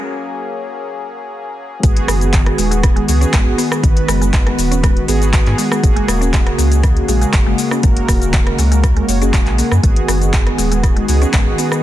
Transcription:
Already playing: analog synth pad F#3 A#3 C#4 G#4
1.83 sub bass G#1, analog synth pad D#3 G#3 B3 F#4, synth pluck G#3, analog polysynth B3 F#4 G#4, kick, closed hi-hat, cabasa
1.97 closed hi-hat
2.08 sub bass F#1, synth pluck B3, cross-stick, open hi-hat, cabasa
2.21 closed hi-hat, cabasa
2.33 synth pluck D#3, kick, clap, closed hi-hat, cabasa
2.46 cross-stick, closed hi-hat
2.58 sub bass D#1, synth pluck G#3, open hi-hat, cabasa
2.71 synth pluck G#3, closed hi-hat, cabasa
2.83 kick, cross-stick, closed hi-hat, cabasa
2.96 synth pluck G#3, closed hi-hat
3.08 sub bass C#2, analog polysynth B3 F#4 G#4, open hi-hat, cabasa
3.21 synth pluck C#4, closed hi-hat, cabasa
3.33 sub bass G#1, synth pluck G#3, kick, cross-stick, clap, closed hi-hat, cabasa
3.47 sub bass G#1
3.58 synth pluck B3, open hi-hat, cabasa
3.72 cross-stick, cabasa
3.83 sub bass G#1, synth pluck D#3, analog polysynth B3 F#4 B4, kick, closed hi-hat, cabasa
3.97 closed hi-hat
4.08 sub bass F#1, synth pluck G#3, cross-stick, open hi-hat, cabasa
4.21 synth pluck G#3, closed hi-hat, cabasa
4.33 kick, clap, closed hi-hat, cabasa
4.46 synth pluck G#3, cross-stick, closed hi-hat
4.58 sub bass D#1, open hi-hat, cabasa
4.71 synth pluck C#4, closed hi-hat, cabasa
4.83 synth pluck G#3, kick, cross-stick, closed hi-hat, cabasa
4.97 closed hi-hat
5.08 sub bass G#1, analog polysynth B3 F#4 G#4, synth pluck B3, open hi-hat, cabasa
5.22 closed hi-hat, cabasa
5.33 synth pluck D#3, analog polysynth B3 F#4 G#4, kick, cross-stick, clap, closed hi-hat, cabasa
5.46 sub bass G#2, clap, closed hi-hat
5.58 synth pluck G#3, open hi-hat, cabasa
5.71 synth pluck G#3, cross-stick, cabasa
5.83 sub bass F#1, analog synth pad C#3 A#3, analog polysynth A#3 F#4 G#4, kick, closed hi-hat, cabasa
5.96 synth pluck G#3, closed hi-hat
6.08 sub bass D#1, cross-stick, open hi-hat, cabasa
6.21 synth pluck C#4, closed hi-hat, cabasa
6.33 synth pluck G#3, kick, clap, closed hi-hat, cabasa
6.47 cross-stick, closed hi-hat
6.58 sub bass C#2, synth pluck A#3, open hi-hat, cabasa
6.72 closed hi-hat, cabasa
6.83 synth pluck D#3, kick, cross-stick, closed hi-hat, cabasa
6.97 closed hi-hat
7.08 sub bass A#1, synth pluck G#3, analog polysynth A#3 F#4 G#4, open hi-hat, cabasa
7.21 synth pluck G#3, closed hi-hat, cabasa
7.33 sub bass F#1, kick, cross-stick, clap, closed hi-hat, cabasa
7.46 sub bass F#1, synth pluck G#3
7.58 open hi-hat, cabasa
7.71 synth pluck C#4, cross-stick, cabasa
7.83 sub bass F#1, synth pluck G#3, analog polysynth A#3 F#4 A#4, kick, closed hi-hat, cabasa
7.97 closed hi-hat
8.08 sub bass D#1, synth pluck A#3, kick, cross-stick, open hi-hat, cabasa
8.22 closed hi-hat, cabasa
8.34 synth pluck D#3, kick, clap, closed hi-hat, cabasa
8.47 cross-stick, closed hi-hat
8.58 sub bass C#2, synth pluck G#3, open hi-hat, cabasa
8.72 synth pluck G#3, closed hi-hat, cabasa
8.84 kick, cross-stick, closed hi-hat, cabasa
8.97 synth pluck G#3, closed hi-hat
9.08 sub bass F#1, analog polysynth A#3 F#4 C#5, open hi-hat, cabasa
9.21 analog polysynth A#3 F#4 G#4, synth pluck C#4, closed hi-hat, cabasa
9.33 sub bass D#1, synth pluck G#3, kick, cross-stick, clap, closed hi-hat, cabasa
9.47 sub bass A#1, clap, closed hi-hat
9.58 synth pluck A#3, open hi-hat, cabasa
9.72 sub bass F#2, cross-stick, cabasa
9.83 sub bass G#1, analog synth pad D#3 B3 F#4, synth pluck G#3, analog polysynth B3 F#4 G#4, kick, closed hi-hat, cabasa
9.96 closed hi-hat
10.08 sub bass F#1, synth pluck B3, cross-stick, open hi-hat, cabasa
10.22 closed hi-hat, cabasa
10.33 synth pluck D#3, kick, clap, closed hi-hat, cabasa
10.47 cross-stick, closed hi-hat
10.58 sub bass D#1, synth pluck G#3, open hi-hat, cabasa
10.71 synth pluck G#3, closed hi-hat, cabasa
10.83 kick, cross-stick, closed hi-hat, cabasa
10.96 synth pluck G#3, closed hi-hat
11.08 sub bass C#2, analog polysynth B3 F#4 G#4, open hi-hat, cabasa
11.22 synth pluck C#4, closed hi-hat, cabasa
11.33 sub bass G#1, synth pluck G#3, kick, cross-stick, clap, closed hi-hat, cabasa
11.47 sub bass G#1
11.58 synth pluck B3, open hi-hat, cabasa
11.72 cross-stick, cabasa

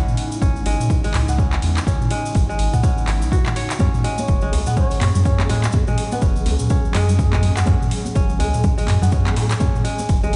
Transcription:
Already playing: ambient pad C#3 G#3 D#4 E4, kora G#3 B3 C#4, bansuri F#5
0.07 mid tom, cabasa
0.17 open hi-hat
0.32 cabasa
0.42 sub bass G#1, kora C#4, kick, cabasa
0.56 cabasa
0.66 sub bass G#1, kora G#3, open hi-hat
0.80 mid tom, cabasa
0.90 kick, cabasa
1.04 kora G#3, open hi-hat, cabasa
1.14 sub bass C#2, clap, mid tom, open hi-hat
1.28 sub bass C#2, kora B3, cabasa
1.38 kora C#4, kick, cabasa
1.53 clap, cabasa
1.62 sub bass E2, open hi-hat
1.77 clap, cabasa
1.87 sub bass C#2, kora C#4, kick, cabasa
2.01 mid tom, cabasa
2.11 kora G#3, open hi-hat
2.26 cabasa
2.35 sub bass G#1, kick, open hi-hat, cabasa
2.49 kora G#3, cabasa
2.59 sub bass G#1, open hi-hat
2.73 kora B3, kick, mid tom, cabasa
2.83 kora C#4, kick, cabasa
2.98 cabasa
3.07 sub bass G#1, kora E4, clap, open hi-hat
3.21 sub bass B1, cabasa
3.32 kora F#4, kick, cabasa
3.45 sub bass G#1, clap, mid tom, cabasa
3.56 kora C#5, open hi-hat
3.70 clap, cabasa
3.79 sub bass F#2, ambient pad F#3 C#4 G#4, kora C#4, kick, high conga, djembe tone, cabasa
3.94 mid tom, muted conga, cabasa
4.04 kora G#3, open hi-hat
4.18 bansuri C#5, muted conga, high conga, cabasa
4.28 sub bass F#1, kick, cabasa
4.41 kora G#3, muted conga, cabasa
4.52 sub bass C#2, open hi-hat, djembe slap, high conga, djembe bass
4.66 kora B3, mid tom, djembe tone, cabasa
4.76 kora C#4, bansuri C#5, kick, muted conga, low conga, cabasa
4.91 open hi-hat, cabasa
5.00 sub bass F#2, clap, mid tom, open hi-hat, muted conga, high conga
5.15 sub bass F#2, low conga, cabasa
5.25 kora C#4, bansuri C#5, kick, muted conga, cabasa
5.39 clap, high conga, djembe tone, cabasa
5.49 sub bass A2, kora G#3, open hi-hat, djembe slap
5.63 clap, muted conga, cabasa
5.72 sub bass F#2, kick, djembe tone, high conga, cabasa
5.87 kora G#3, mid tom, muted conga, cabasa
5.98 open hi-hat
6.12 kora B3, bansuri B4, muted conga, high conga, cabasa
6.22 sub bass F#1, kora C#4, kick, cabasa
6.35 muted conga, djembe tone, cabasa
6.46 sub bass C#2, open hi-hat, djembe slap, high conga, djembe bass
6.59 mid tom, djembe tone, cabasa
6.70 kora C#4, kick, muted conga, djembe tone, cabasa
6.85 cabasa
6.94 sub bass F#2, kora G#3, bansuri G#4, clap, open hi-hat, muted conga
7.09 low conga, cabasa
7.18 kick, muted conga, cabasa
7.32 kora G#3, clap, mid tom, high conga, djembe bass, cabasa
7.42 open hi-hat, low conga
7.56 sub bass F#2, kora B3, clap, muted conga, cabasa
7.66 sub bass F#2, kora C#4, kick, high conga, djembe tone, cabasa
7.81 mid tom, muted conga, cabasa
7.91 open hi-hat
8.05 muted conga, high conga, cabasa
8.15 sub bass F#1, kora C#4, kick, cabasa
8.29 muted conga, cabasa
8.39 sub bass C#2, kora G#3, open hi-hat, djembe slap, high conga, djembe bass
8.54 mid tom, djembe tone, cabasa
8.63 kick, muted conga, low conga, cabasa
8.78 kora G#3, open hi-hat, cabasa
8.87 sub bass F#2, clap, mid tom, open hi-hat, muted conga, high conga
9.02 sub bass F#2, kora B3, low conga, cabasa
9.11 kora C#4, kick, muted conga, cabasa
9.26 clap, high conga, djembe tone, cabasa
9.36 sub bass A2, open hi-hat, djembe slap
9.50 clap, muted conga, cabasa
9.60 sub bass F#2, kora C#4, kick, high conga, djembe tone, cabasa
9.75 mid tom, muted conga, cabasa
9.84 kora G#3, open hi-hat
9.99 muted conga, high conga, cabasa
10.09 sub bass F#1, kick, open hi-hat, cabasa
10.23 kora G#3, muted conga, djembe tone, cabasa

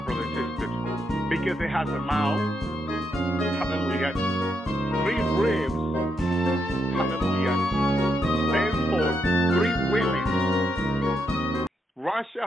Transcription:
0.07 tuba D#2, trombone section C4, trumpet section C5, piccolo C6, glockenspiel C6, concert bass drum, snare, crash
0.20 snare
0.33 french horn section F#3 D#4 A#4, trombone section A#3, woodwind section F#4 A#4, snare
0.58 tuba A#1, trumpet section A#4, piccolo A#5, glockenspiel A#5, concert bass drum, snare
0.83 french horn section F#3 D#4 A#4, woodwind section F#4 A#4, trumpet section G#4, piccolo G#5, glockenspiel G#5
0.96 snare
1.09 tuba C#2, trombone section D#4, trumpet section A#4, piccolo A#5, glockenspiel A#5, concert bass drum, snare
1.34 french horn section F3 F4 A#4, trombone section C#4, woodwind section F4 A#4, snare
1.47 snare
1.60 tuba C#2, concert bass drum
1.85 french horn section F3 F4 A#4, woodwind section F4 A#4, trumpet section D#5, piccolo D#6, glockenspiel D#6, snare
1.99 trumpet section C#5, piccolo C#6, glockenspiel C#6
2.11 tuba G#2, trombone section C4, trumpet section C5, glockenspiel C6, piccolo C6, concert bass drum, snare, crash
2.24 snare
2.36 french horn section G#3 D#4 G#4, woodwind section D#4 G#4, snare
2.62 tuba D#2, trombone section F4, concert bass drum, snare
2.87 french horn section G#3 D#4 G#4, woodwind section D#4 G#4, trombone section D#4, trumpet section D#5, piccolo D#6, glockenspiel D#6
3.00 snare
3.12 tuba F2, trombone section C#4, trumpet section F5, piccolo F6, glockenspiel F6, concert bass drum, snare
3.38 french horn section G#3 C#4 G#4, woodwind section C#4 G#4, trumpet section D#5, piccolo D#6, glockenspiel D#6, snare
3.51 snare
3.64 tuba F2, concert bass drum
3.89 french horn section G#3 C#4 G#4, woodwind section C#4 G#4, snare
4.14 tuba F#2, trombone section A#3, trumpet section C#5, piccolo C#6, glockenspiel C#6, concert bass drum, snare, crash
4.28 snare
4.40 french horn section F#3 C#4 A#4, woodwind section F#4 A#4, snare
4.66 tuba C#2, trombone section D#4, trumpet section C5, piccolo C6, glockenspiel C6, concert bass drum, snare
4.91 french horn section F#3 C#4 A#4, woodwind section F#4 A#4, trumpet section A#4, glockenspiel A#5, piccolo A#5
5.04 snare
5.17 tuba D#2, trumpet section C5, piccolo C6, glockenspiel C6, concert bass drum, snare
5.42 french horn section F#3 D#4 C5, woodwind section F#4 C5
5.68 tuba D#2, trombone section F4, concert bass drum, snare
5.94 french horn section F#3 D#4 C5, trombone section D#4, woodwind section F#4 C5
6.18 tuba F2, trombone section C4, trumpet section A4, piccolo A5, glockenspiel A5, concert bass drum, snare, crash
6.31 snare
6.44 french horn section F3 C4 C5, trombone section C#4, woodwind section F4 C5, snare
6.69 tuba C2, trombone section C4, concert bass drum, snare
6.94 french horn section F3 C4 C5, trombone section A3, woodwind section F4 C5, trumpet section C#5, piccolo C#6, glockenspiel C#6
7.08 snare
7.20 tuba F#2, trombone section A#3, trumpet section D#5, piccolo D#6, glockenspiel D#6, concert bass drum, snare
7.45 french horn section A#3 F#4 A#4, woodwind section F#4 A#4, trumpet section C#5, piccolo C#6, glockenspiel C#6, snare
7.58 snare
7.71 tuba C#2, trombone section C#4, concert bass drum
7.97 french horn section A#3 F#4 A#4, woodwind section F#4 A#4, snare
8.22 tuba D#2, trombone section C4, trumpet section D#5, piccolo D#6, glockenspiel D#6, concert bass drum, snare, crash
8.35 snare
8.47 trombone section A#3, french horn section C4 F#4 A#4, woodwind section F#4 A#4, snare
8.73 tuba D#2, trombone section C4, concert bass drum, snare
8.98 trombone section A#3, french horn section C4 F#4 A#4, woodwind section F#4 A#4, trumpet section F#5, piccolo F#6, glockenspiel F#6
9.11 snare
9.23 tuba F2, trombone section A3, trumpet section A5, piccolo A6, glockenspiel A6, concert bass drum, snare
9.49 french horn section C4 F4 A4, woodwind section F4 A4, trumpet section F5, piccolo F6, glockenspiel F6, snare
9.62 snare
9.74 tuba C2, trombone section C4, concert bass drum
10.00 french horn section C4 F4 A4, woodwind section F4 A4, trumpet section C#5, piccolo C#6, glockenspiel C#6, snare
10.14 trumpet section C5, glockenspiel C6, piccolo C6
10.25 tuba F#2, trumpet section A#4, glockenspiel A#5, piccolo A#5, concert bass drum, snare, crash
10.39 snare
10.51 french horn section A#3 C#4 A#4, woodwind section F#4 A#4, snare
10.77 tuba C#2, trombone section D#4, concert bass drum, snare
11.02 french horn section A#3 C#4 A#4, trombone section C#4, woodwind section F#4 A#4, trumpet section C#5, piccolo C#6, glockenspiel C#6
11.15 snare
11.27 tuba D#2, trombone section C4, trumpet section D#5, piccolo D#6, glockenspiel D#6, concert bass drum, snare
11.53 french horn section C4 D#4 F#4, woodwind section F#4 C5, snare

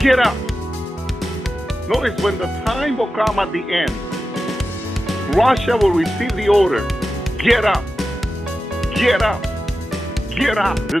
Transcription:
Already playing: analog synth pad D3 D4 F#4 A4, tine electric piano D3, grand piano A4
0.00 analog synth bass D2, tine electric piano A3 D4 F#4 A4, clean electric guitar C#5, kick, closed hi-hat
0.13 closed hi-hat
0.24 analog synth bass D2, tine electric piano A3 D4 F#4 B4, clean electric guitar B4, snare, tambourine
0.37 closed hi-hat
0.48 analog synth bass E2, tine electric piano E3 B3 E4 F#4 G#4, analog synth pad E3 B3 G#4, clean electric guitar B4, kick, open hi-hat
0.61 closed hi-hat
0.73 clean electric guitar G#4, closed hi-hat
0.86 closed hi-hat
0.97 analog synth bass E2, clean electric guitar E4, closed hi-hat
1.09 kick, closed hi-hat
1.21 analog synth bass E2, snare, tambourine
1.34 closed hi-hat
1.44 analog synth bass D2, grand piano B4, kick, closed hi-hat
1.58 closed hi-hat
1.68 analog synth bass E2, grand piano D5, kick, closed hi-hat
1.82 closed hi-hat
1.93 analog synth bass E2, tine electric piano B3 E4 F#4 B4, grand piano E5, kick, closed hi-hat
2.06 closed hi-hat
2.17 analog synth bass E2, tine electric piano B3 E4 F#4 B4, snare, tambourine
2.30 closed hi-hat
2.42 analog synth bass E2, tine electric piano E3, analog synth pad E4, grand piano F#5, open hi-hat
2.55 closed hi-hat
2.66 analog synth bass E1, tine electric piano B3 E4 F#4 G#4, kick, snare, crash
3.27 analog synth bass E1, tine electric piano B3 E4 F#4 G#4, kick, snare
3.87 analog synth bass E1, tine electric piano B3 E4 F#4 B4, kick, snare, crash
4.10 grand piano B4, snare
4.34 grand piano C#5, snare
4.48 snare
4.60 analog synth bass F#2, analog synth pad F#3 C#4 E4 A4, tine electric piano A3 C#4 E4 F#4 A4, kick, crash
4.72 closed hi-hat
4.84 analog synth bass F#2, tine electric piano A3 C#4 E4 F#4 A4, closed hi-hat
4.96 kick, closed hi-hat
5.06 analog synth bass F#2, grand piano C#5, snare, tambourine
5.21 closed hi-hat
5.33 analog synth bass G#2, kick, closed hi-hat
5.45 closed hi-hat
5.54 analog synth bass F#2, grand piano E5, kick, closed hi-hat
5.69 closed hi-hat
5.81 analog synth bass F#2, kick, closed hi-hat
5.94 closed hi-hat
6.03 analog synth bass F#2, grand piano F#5, snare, tambourine
6.18 closed hi-hat
6.29 analog synth bass C#2, analog synth pad C#3 G#3 B3 F#4, tine electric piano C#3 B3 C#4 F#4 G#4 B4, kick, open hi-hat
6.42 closed hi-hat
6.52 grand piano B4, closed hi-hat
6.66 closed hi-hat
6.76 analog synth bass C#2, tine electric piano B3 C#4 F#4 G#4 B4, grand piano C#5, closed hi-hat
6.90 kick, closed hi-hat
7.02 analog synth bass C#2, snare, tambourine
7.14 closed hi-hat
7.26 analog synth bass C#2, kick, closed hi-hat
7.39 closed hi-hat
7.50 analog synth bass C#2, grand piano C#5, kick, closed hi-hat
7.62 closed hi-hat
7.75 analog synth bass C#2, kick, closed hi-hat
7.87 closed hi-hat
7.98 analog synth bass C#2, grand piano B4, snare, tambourine
8.11 closed hi-hat
8.23 analog synth bass E2, analog synth pad E3 E4 G#4 B4, tine electric piano E3 G#3 B3 E4 G#4 B4, kick, open hi-hat
8.35 closed hi-hat
8.46 grand piano C#5, closed hi-hat
8.60 closed hi-hat
8.71 analog synth bass E2, tine electric piano G#3 B3 E4 F#4 B4, grand piano C#5, closed hi-hat
8.78 tine electric piano G#4
8.83 kick, closed hi-hat
8.94 analog synth bass E2, grand piano C#5, snare, tambourine
9.08 closed hi-hat
9.20 analog synth bass E2, kick, closed hi-hat
9.33 closed hi-hat
9.43 analog synth bass E2, grand piano E5, kick, closed hi-hat
9.56 closed hi-hat
9.68 analog synth bass E2, kick, closed hi-hat
9.81 closed hi-hat
9.91 analog synth bass E2, grand piano D5, snare, tambourine
10.05 closed hi-hat
10.16 analog synth bass B1, tine electric piano B2 A3 B3 D4 F#4 A4, analog synth pad A3 B3 D4, kick, open hi-hat
10.29 closed hi-hat
10.40 grand piano C#5, closed hi-hat
10.53 closed hi-hat
10.64 analog synth bass B1, tine electric piano A3 B3 D4 F#4 G#4, grand piano B4, closed hi-hat
10.77 kick, closed hi-hat
10.89 analog synth bass B1

